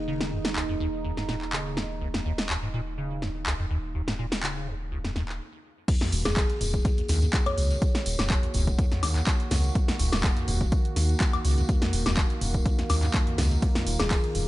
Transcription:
Already playing: D#1 D#3 A#3 D#4
0.08 C#3
0.20 snare
0.32 D#2
0.45 snare
0.56 C#2, clap
0.69 F2
0.80 D#2
1.04 D#2
1.17 G#2, snare
1.29 A#2, snare
1.42 clap
1.53 C#3, clap
1.77 D#2, snare
2.01 C#2
2.14 F2, snare
2.25 D#2
2.38 snare
2.49 D#2, clap
2.62 G#2
2.74 A#2
2.98 C#3
3.22 D#2, snare
3.46 C#2, clap
3.59 F2
3.70 D#2
3.95 D#2
4.08 G#2, snare
4.19 A#2
4.32 snare
4.43 C#3, clap
4.67 D#2
4.91 C#2
5.04 F2, snare
5.16 D#2, snare
5.29 clap
5.88 D#2 D#3 A#3 F#4, kick, closed hi-hat, crash, tambourine
6.01 F2, snare, closed hi-hat
6.12 D#1 D#2, open hi-hat, tambourine
6.25 D#1 D#2 G#4, snare, closed hi-hat, mid tom, tambourine, high woodblock
6.37 kick, clap, closed hi-hat, tambourine
6.50 closed hi-hat
6.61 D#1, mid tom, open hi-hat, tambourine
6.74 kick, closed hi-hat, tambourine
6.85 D#2, kick, closed hi-hat, tambourine
6.98 D#2, closed hi-hat
7.08 C#2 D#2, snare, open hi-hat, tambourine
7.22 F#2, closed hi-hat, tambourine
7.33 D#2, kick, clap, closed hi-hat, tambourine
7.46 F2 C#5, closed hi-hat, high woodblock
7.57 C#2 D#2, open hi-hat, tambourine
7.71 D#2, closed hi-hat, tambourine
7.82 kick, closed hi-hat, tambourine
7.95 snare, closed hi-hat
8.06 D#1, open hi-hat, tambourine
8.18 D#1, snare, closed hi-hat, mid tom, tambourine, high woodblock
8.30 D#2, kick, clap, closed hi-hat
8.43 D#2, closed hi-hat
8.54 D#1 C#2, mid tom, open hi-hat, tambourine
8.67 F#2, kick, closed hi-hat
8.79 D#2, kick, closed hi-hat, tambourine
8.92 F2, snare, closed hi-hat
9.03 D#2, snare, open hi-hat, tambourine, high woodblock
9.16 D#2, clap, closed hi-hat, tambourine
9.27 kick, clap, closed hi-hat
9.40 closed hi-hat
9.51 C#2, snare, mid tom, open hi-hat, tambourine
9.64 closed hi-hat, tambourine
9.75 D#2, kick, closed hi-hat
9.88 D#2, snare, closed hi-hat
9.99 D#1 C#2, open hi-hat, tambourine
10.12 D#1 F#2, snare, closed hi-hat, mid tom, tambourine, high woodblock
10.24 D#2, kick, clap, closed hi-hat
10.37 F2, closed hi-hat
10.48 D#1 D#2, mid tom, open hi-hat, tambourine
10.61 D#2, kick, closed hi-hat, tambourine
10.72 kick, closed hi-hat, tambourine
10.85 closed hi-hat
10.96 D#2, snare, open hi-hat, tambourine
11.09 closed hi-hat, tambourine
11.20 D#2, kick, clap, closed hi-hat
11.33 D#2, closed hi-hat, high woodblock
11.45 C#2, open hi-hat, tambourine
11.58 F#2, closed hi-hat, tambourine
11.69 D#2, kick, closed hi-hat, tambourine
11.82 F2, snare, closed hi-hat
11.93 D#1 D#2, open hi-hat, tambourine
12.06 D#1 D#2, snare, closed hi-hat, mid tom, tambourine, high woodblock
12.17 kick, clap, closed hi-hat, tambourine
12.30 closed hi-hat
12.41 D#1, mid tom, open hi-hat, tambourine
12.54 kick, closed hi-hat, tambourine
12.66 D#2, kick, closed hi-hat, tambourine
12.79 D#2, snare, closed hi-hat
12.89 C#2 D#2, snare, open hi-hat, tambourine, high woodblock
13.03 F#2, clap, closed hi-hat, tambourine
13.14 D#2, kick, clap, closed hi-hat
13.27 F2, closed hi-hat
13.38 C#2 D#2, snare, mid tom, open hi-hat, tambourine
13.51 D#2, closed hi-hat, tambourine
13.62 D#2 F4, kick, closed hi-hat, ride, tambourine
13.75 F2, snare, closed hi-hat
13.87 D#1 D#2, open hi-hat, tambourine
13.99 D#1 D#2 G#4, snare, closed hi-hat, mid tom, tambourine, high woodblock
14.11 kick, clap, closed hi-hat, ride, tambourine
14.24 closed hi-hat
14.35 D#1, mid tom, open hi-hat, tambourine

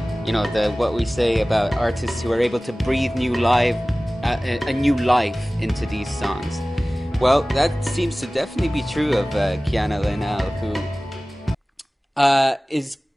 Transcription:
Already playing: A1 A2 E3 G#3 C#4 E4
0.09 shaker
0.26 A1 G#3 C#4 E4, ride, shaker
0.44 cross-stick, shaker
0.64 C#2, ride, shaker
0.81 shaker
0.99 C#2, kick, ride, shaker
1.17 shaker
1.33 A1 E3 G#3, kick, ride, shaker
1.38 C#4 E4
1.53 shaker
1.71 E1, kick, cross-stick, ride, shaker
1.89 shaker
2.08 cross-stick, ride, shaker
2.26 shaker
2.44 ride, shaker
2.62 shaker
2.80 F#1 F#2 C#3 E3 A3 E4, kick, ride, shaker
2.99 shaker
3.16 F#1 E3 A3 E4, ride, shaker
3.34 cross-stick, shaker
3.53 A1, ride, shaker
3.71 shaker
3.89 A1, kick, ride, shaker
4.07 shaker
4.23 F#1 C#3 E3, kick, ride, shaker
4.29 A3 E4
4.43 shaker
4.61 muted fingered electric bass stroke, cross-stick, ride, shaker
4.79 E1, shaker
4.98 F#1, ride, shaker
5.16 shaker
5.33 G#1, ride, shaker
5.51 A1, shaker
5.69 C#2 C#3 E3 B3 C#4 G#4, kick, ride, shaker
5.88 shaker
6.05 C#2 B3 C#4 G#4, ride, shaker
6.24 cross-stick, shaker
6.42 E2, ride, shaker
6.60 shaker
6.78 E2, kick, ride, shaker
6.96 shaker
7.12 C#2 E3 B3, kick, ride, shaker
7.17 C#4 G#4
7.32 shaker
7.50 G#1, kick, cross-stick, ride, shaker
7.68 shaker
7.86 cross-stick, ride, shaker
8.05 shaker
8.23 ride, shaker
8.40 shaker
8.57 B1 B2 F#3 A3 D4 A4, kick, ride, shaker
8.77 shaker
8.94 B1 A3 D4 A4, ride, shaker
9.12 cross-stick, shaker
9.31 D2, ride, shaker
9.49 shaker
9.67 D2, kick, ride, shaker
9.85 shaker
10.01 B1 F#3 A3, kick, ride, shaker
10.06 D4 A4
10.21 shaker
10.39 F#1, kick, cross-stick, ride, shaker
10.57 shaker
10.75 cross-stick, ride, shaker
10.93 shaker
11.12 ride, shaker
11.29 shaker
11.47 A1 A2 E3 C#4 E4 A4, kick, ride, shaker

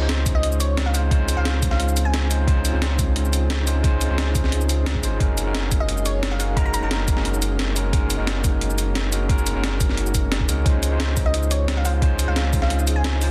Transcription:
Already playing: C#2 C4 D#4 F4 G#4 C5
0.00 G#3 C#4 D#4 F4 C5
0.09 snare, closed hi-hat
0.26 kick, closed hi-hat, shaker
0.35 D#5
0.43 closed hi-hat
0.52 shaker
0.60 C#5, closed hi-hat, shaker
0.77 snare, closed hi-hat
0.86 F5
0.93 G#3 C#4 D#4 F4 C5 F5, closed hi-hat, shaker
1.10 G#3 C#4 D#4 F4 C5, kick, closed hi-hat
1.28 closed hi-hat, shaker
1.36 C#2 G#3 C#4 D#4 F4 C5 F5
1.45 snare, closed hi-hat
1.62 kick, closed hi-hat, shaker
1.71 F5, snare
1.80 closed hi-hat
1.88 shaker
1.97 closed hi-hat, shaker
2.05 G#5
2.14 snare, closed hi-hat
2.30 G#3 C#4 D#4 F4 C5, closed hi-hat, shaker
2.47 G#3 C#4 D#4 F4 C5, kick, closed hi-hat
2.65 closed hi-hat, shaker
2.72 C#2 G#3 C#4 D#4 F4 C5
2.82 snare, closed hi-hat
2.99 kick, closed hi-hat, shaker
3.16 closed hi-hat
3.25 shaker
3.33 closed hi-hat, shaker
3.50 snare, closed hi-hat
3.66 G#3 C#4 D#4 F4 C5, closed hi-hat, shaker
3.83 G#3 C#4 D#4 F4 C5, kick, closed hi-hat
4.01 closed hi-hat, shaker
4.09 C#2 G#3 C#4 D#4 F4 C5
4.18 snare, closed hi-hat
4.35 kick, closed hi-hat, shaker
4.44 snare
4.52 closed hi-hat
4.61 shaker
4.69 closed hi-hat, shaker
4.86 snare, closed hi-hat
4.95 kick
5.02 G#1 G#3 C#4 D#4 F4 C5, closed hi-hat, shaker
5.19 F#1 G#3 A#3 C#4 D#4 F#4 A#4, kick, closed hi-hat
5.38 closed hi-hat, shaker
5.45 G#3 C#4 D#4 F#4 A#4
5.55 snare, closed hi-hat
5.71 kick, closed hi-hat, shaker
5.80 D#5
5.89 closed hi-hat
5.97 shaker
6.06 C#5, closed hi-hat, shaker
6.23 snare, closed hi-hat
6.31 F5
6.38 G#3 C#4 D#4 F#4 A#4 F5, closed hi-hat, shaker
6.56 G#3 C#4 D#4 F#4 A#4 A#5, kick, closed hi-hat
6.66 A#5
6.74 A#5, closed hi-hat, shaker
6.81 F#1 G#3 C#4 D#4 F#4 A#4 A#5
6.91 snare, closed hi-hat
7.08 kick, closed hi-hat, shaker
7.17 snare
7.25 closed hi-hat
7.34 shaker
7.42 closed hi-hat, shaker
7.59 snare, closed hi-hat
7.75 G#3 C#4 D#4 F#4 A#4, closed hi-hat, shaker
7.92 G#3 C#4 D#4 F#4 A#4, kick, closed hi-hat
8.10 closed hi-hat, shaker
8.17 F#1 G#3 C#4 D#4 F#4 A#4
8.27 snare, closed hi-hat
8.44 kick, closed hi-hat, shaker
8.61 closed hi-hat
8.70 shaker
8.78 closed hi-hat, shaker
8.95 snare, closed hi-hat
9.11 G#3 C#4 D#4 F#4 A#4, closed hi-hat, shaker
9.28 G#3 C#4 D#4 F#4 A#4, kick, closed hi-hat
9.38 shaker
9.47 closed hi-hat, shaker
9.54 F#1 G#3 C#4 D#4 F#4 A#4
9.64 snare, closed hi-hat
9.80 kick, closed hi-hat, shaker
9.89 snare
9.97 closed hi-hat
10.06 shaker
10.15 kick, closed hi-hat, shaker
10.32 snare, closed hi-hat
10.40 kick
10.47 C#2 G#3 C#4 D#4 F#4 A#4, closed hi-hat, shaker
10.64 C#2 G#3 C4 C#4 D#4 F4 G#4 C5, kick, closed hi-hat
10.83 closed hi-hat, shaker
10.90 G#3 C#4 D#4 F4 C5
11.00 snare, closed hi-hat
11.17 kick, open hi-hat, shaker
11.26 D#5
11.34 closed hi-hat
11.43 shaker
11.51 C#5, closed hi-hat, shaker
11.68 snare, closed hi-hat
11.77 F5
11.84 G#3 C#4 D#4 F4 C5 F5, open hi-hat, shaker
12.01 G#3 C#4 D#4 F4 C5, kick, closed hi-hat
12.19 closed hi-hat, shaker
12.27 C#2 G#3 C#4 D#4 F4 C5 F5
12.36 snare, closed hi-hat
12.53 kick, open hi-hat, shaker
12.62 F5, snare
12.70 closed hi-hat
12.79 shaker
12.87 closed hi-hat, shaker
12.96 G#5
13.04 snare, closed hi-hat
13.20 G#3 C#4 D#4 F4 C5, open hi-hat, shaker

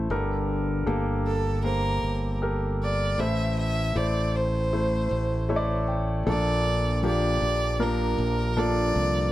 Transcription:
Already playing: A3 E4 C5
0.10 G1 G2 D3 G4 A4 A#4
0.87 G1 A#3 G4 A4
1.27 A4
1.64 A#3 G4 A#4 C5
2.03 G1
2.42 G4 A4 A#4
2.83 D5
3.18 A1 A2 E3 A3 E4 C5 E5
3.59 E5
3.95 A1 A3 E4 C5 D5
4.36 C5
4.73 A3 E4 C5
5.11 A1
5.49 A3 E4 C#5 E5
5.56 D5
5.88 G5
6.26 A#1 A#2 F3 A#3 D4 A4 D5
7.03 F3 A#3 D4 G4 D5
7.42 A#1
7.80 F3 A#3 D4 A#4
8.18 A#1
8.57 F3 A#3 D4 A4 D5
8.96 C2

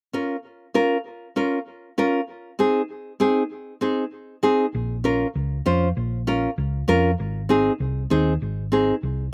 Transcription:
0.13 C#4 F4 A#4
0.74 C#4 F4 A#4
1.36 C#4 F4 A#4
1.98 C#4 F4 A#4
2.59 C4 D#4 G#4
3.20 C4 D#4 G#4
3.81 C4 D#4 G#4
4.43 C4 D#4 G#4
4.75 A#1
5.04 C#4 F4 A#4
5.35 C#2
5.66 F2 C#4 F4 C5
5.97 A#1
6.27 C#4 F4 A#4
6.58 C#2
6.88 F2 C#4 F4 A#4
7.20 G#1
7.49 C4 D#4 G#4
7.80 C2
8.10 D#2 C4 D#4 G#4
8.42 G#1
8.72 C4 D#4 G#4
9.03 C2

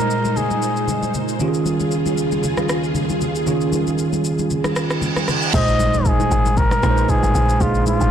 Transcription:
Already playing: A#2 G#3 D#4 A#4 C5 D#5, downlifter
0.11 shaker
0.25 high conga, shaker
0.37 G#4, low conga, shaker
0.51 high conga, shaker
0.62 shaker
0.77 shaker
0.88 high conga, low conga, shaker
1.03 high conga, shaker
1.14 low conga, shaker
1.28 shaker
1.39 D#2 C#3 D#3 C#4 F4 G4 G#4, low conga, shaker
1.48 G#4
1.54 shaker
1.66 high conga, shaker
1.80 high conga, shaker
1.91 shaker
2.06 high conga, shaker
2.17 shaker
2.32 high conga, shaker
2.43 low conga, shaker
2.57 cross-stick, high conga, shaker
2.69 cross-stick, shaker
2.84 shaker
2.95 high conga, low conga, shaker
3.10 high conga, shaker
3.21 low conga, shaker
3.35 shaker
3.46 D#3 C#4 F4 G#4, low conga, shaker
3.61 shaker
3.73 high conga, shaker
3.87 high conga, shaker
3.98 shaker
4.13 high conga, shaker
4.24 shaker
4.39 high conga, shaker
4.50 reverse cymbal, low conga, shaker
4.64 cross-stick, high conga, shaker
4.76 cross-stick, shaker
4.90 cross-stick, shaker
5.02 high conga, low conga, shaker
5.16 cross-stick, high conga, shaker
5.28 cross-stick, low conga, shaker
5.42 shaker
5.54 A#1 A#2 G#3 D#4 C5 D#5, kick, crash, impact, low conga, shaker
5.68 shaker
5.80 high conga, shaker
5.94 D#2, high conga, shaker
6.05 G#4, kick, shaker
6.20 high conga, shaker
6.31 G#1, shaker
6.46 high conga, shaker
6.57 A#4, kick, low conga, shaker
6.71 cross-stick, high conga, shaker
6.83 A#1 A#2 G#3 D#4 B4, cross-stick, shaker
6.90 C5
6.97 shaker
7.09 G#4, kick, low conga, shaker
7.23 G#1, high conga, shaker
7.35 A#1, low conga, shaker
7.49 shaker
7.60 A#1 A#2 G#3 D4 F4 G#4, kick, low conga, shaker
7.67 D#4
7.75 shaker
7.86 F4, high conga, shaker
8.01 G#1, high conga, shaker

